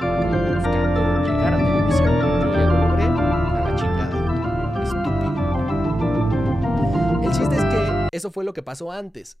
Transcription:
0.01 F1 F2 F4 D5
0.17 A1 A2
0.33 G1 G2 C5
0.49 F1 F2
0.64 D4 A#4
0.96 A4
1.28 D1 D2 E5
1.44 E1 E2
1.59 F#1 F#2 D5
1.75 G#1 G#2
1.91 E1 E2 C#5
2.07 A#4
2.23 F1 F2 A4
2.54 E1 E2 G4
2.70 F4
3.02 E4
3.18 D1 D2 D4 F4
3.33 E4
3.50 F4
3.65 G4
3.81 F1 F2 A4
4.13 E1 E2 G4
4.29 E4
4.44 D1 D2 F4
4.75 C1 C2 G4
4.91 F4
5.06 G1 G2 E4
5.37 F1 F2 D4
5.54 C4
5.69 G1 G2 E4
5.86 A1 A2
6.01 A#1 A#2 D4
6.16 A1 A2
6.32 G1 G2 C4
6.48 F1 F2
6.64 E1 E2 A#3
6.79 G1 G2
6.95 A1 A2 F4
7.10 A#1 A#2
7.26 C2 C3 E4
7.41 D2 D3
7.57 G1 G2 G4 E5
7.89 F4

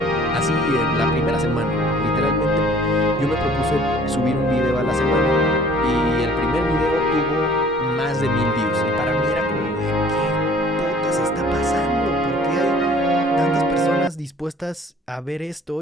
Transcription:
Already playing: D#1 D#2 G4 A#4 D#5
0.11 F4
0.31 G3
0.51 F3
0.72 C#4
0.91 F4
1.11 C#4 A#4
1.33 F3
1.52 G#1 G#2 C4 D#4 G#4
1.73 D#3
1.93 C4
2.13 G#3
2.32 D#3 D#4 G#4 C5
2.53 G#3
2.73 D#3
2.93 G#3
3.14 C#1 C#2 F4 G#4 C#5
3.34 G#3
3.53 F3
3.74 G#2
3.95 C4
3.99 D#5
4.06 C#5
4.14 G#3 C5
4.26 C#5
4.35 C4 C5
4.56 F3
4.75 D#2 D#3 G3 D#4 G4 C5
5.59 A#1 A#2 D#4 G4 A#4
6.42 D#1 D#2
6.84 G#4
7.25 A#4
8.09 G#1 G#2 G#3 D#4 C5
8.50 F2
8.90 D#2
9.31 G2
9.50 A#4
9.70 G#1 G#2 C4 D#4 G#4
10.11 D#3
10.51 G#3
10.91 F3
11.11 A#4
11.30 C#2 C#3 C#4 F4 G#4
11.71 D#3
12.10 F3
12.29 A#4
12.48 G3 C5
12.68 D#5
12.87 F3 C#5
13.27 D#3 A#4
13.68 C#3 C5

